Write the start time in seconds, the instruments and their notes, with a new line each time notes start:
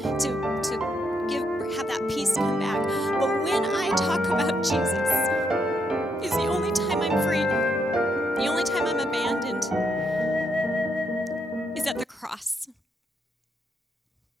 0.04 grand piano D2 G4 C5 D#5 G5, flute G4
0.26 grand piano G3
0.43 grand piano A3 A4 D5 F5 A5
0.63 grand piano D#4
0.81 grand piano F4 C5 F5 A5 C6, flute F4
1.03 grand piano D#4
1.22 grand piano A3
1.41 grand piano D#4
1.60 grand piano F4, flute A4
1.81 grand piano D#4
2.00 grand piano A3
2.18 grand piano G3
2.36 grand piano G1 G2 B4 E5 G5 B5, flute G4
2.57 grand piano G3
2.73 grand piano A3 A4 D5 F5 A5
2.95 grand piano D4
3.13 grand piano F4 G4 C5 E5 G5
3.34 grand piano D4
3.52 grand piano A3 A4 D5 F5 A5
3.73 grand piano D4
3.91 grand piano F#2 C#5 F#5 A#5 C#6, flute A#4
4.12 grand piano G#3
4.31 grand piano A#3 A#4 D#5 F#5 A#5
4.51 grand piano E4
4.70 grand piano F1 F2 A4 D5 F5 A5, flute C5
4.92 grand piano G3
5.10 grand piano C4 G4 C5 D#5 G5
5.31 grand piano D#4
5.50 grand piano F4 B4 D5 F5, flute A4
5.71 grand piano D#4
5.90 grand piano C4 G4 C5 D#5 G5
6.12 grand piano D#4
6.31 grand piano E2 B4 E5 G#5 B5, flute G#4
6.51 grand piano F#3
6.72 grand piano G#3
6.91 grand piano D4 A#4 D5 F#5 A#5
7.10 grand piano G1 G2 A4 D5 F5 A5, flute C5
7.31 grand piano G3
7.51 grand piano A#3 G4 C5 E5 G5
7.74 grand piano D4
7.93 grand piano F4 A#4 D5 F5, flute A#4
8.15 grand piano D4
8.37 grand piano A#3 G4 C5 E5 G5
8.59 grand piano D4
8.80 grand piano F4 A4 D5 F5 A5
9.03 grand piano D4
9.24 grand piano A#3 A#4 E5 G5 A#5
9.49 grand piano G3
9.71 grand piano B1 F#4 B4 D#5 F#5, flute D#5
9.97 grand piano D#3
10.19 grand piano A#3
10.40 grand piano D#4
10.64 grand piano A#3
10.85 grand piano D#4
11.08 grand piano A#3
11.31 grand piano D#4
11.52 grand piano A#3
11.75 grand piano D#4
11.95 grand piano A#3 G4 B4